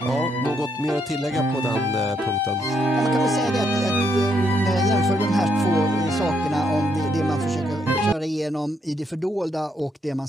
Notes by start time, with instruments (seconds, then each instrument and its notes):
0.00 cello B2, violin D6
0.12 violin B5
0.45 viola F4, violin G4 A5
0.88 viola F4, violin G4 F5
1.32 cello C3, violin G5
1.54 violin A5
1.75 viola E4, violin G4 G5
2.18 viola E4, violin G4 G5
2.62 cello C3, viola D#4, violin G4 C6
2.72 violin G#5
3.04 violin A#4 G5
3.26 violin G#4
3.47 cello G#2, viola C4, violin G4 D#5
3.68 viola B3
3.89 cello G2, violin G4 D#6
4.01 violin D6
4.34 violin B5
4.76 viola B3, violin G4 G5
5.20 cello G#2, viola C4, violin D#4 C6
5.31 violin G#5
5.63 violin G5
6.07 cello F2, viola C4, violin G#4 F5
6.30 violin G#5
6.52 cello G2, viola C4, violin D#4 G#5
6.98 viola C4, violin D#4 G5
7.20 violin G4
7.41 viola B3, violin F4
7.65 violin D#4
7.87 cello C3, violin C5 C6, viola C5
7.98 cello G#2, violin G#4 G#5, viola G#4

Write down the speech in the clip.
Ja, något mer att tillägga på den eh, punkten? Ja, man kan väl säga det att, att, eh, när jag jämför de här två eh, sakerna om det, det, man försöker köra igenom i det fördolda och det man